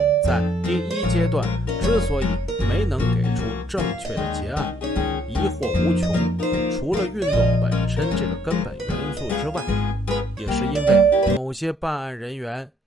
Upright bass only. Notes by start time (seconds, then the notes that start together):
0.24 F2
1.03 A#1
1.81 F1
2.59 F#1
2.98 A#1
3.37 C2
3.77 C#2
4.16 D#2
4.56 C2
4.95 C#2
5.35 D#2
5.73 F2
6.52 C#2
6.92 C2
7.32 A#1
8.10 F1
8.88 C#2
9.67 G#1
10.46 C2
11.26 G2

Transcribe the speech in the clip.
在第一阶段之所以没能给出正确的结案，疑惑无穷。除了运动本身这个根本元素之外，也是因为某些办案人员